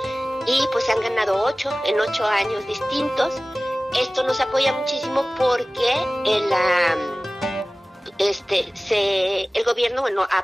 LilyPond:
\new Staff \with { instrumentName = "Cuban tres" } { \time 4/4 \key c \lydian \tempo 4 = 163 c'4 e'8 c''4 fis'4 a'8 | r8 d'4 e'4 g'4 c''8 | c'4 e'8 c''4 fis'4 a'8~ | a'8 d'4 e'4 g'4 c''8 |
c'4 e'8 c''4 fis'4 g'8 | <g d' g'>8 r2. r8 | }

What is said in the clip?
y pues se han ganado ocho en ocho años distintos. Esto nos apoya muchísimo porque en la este se el gobierno bueno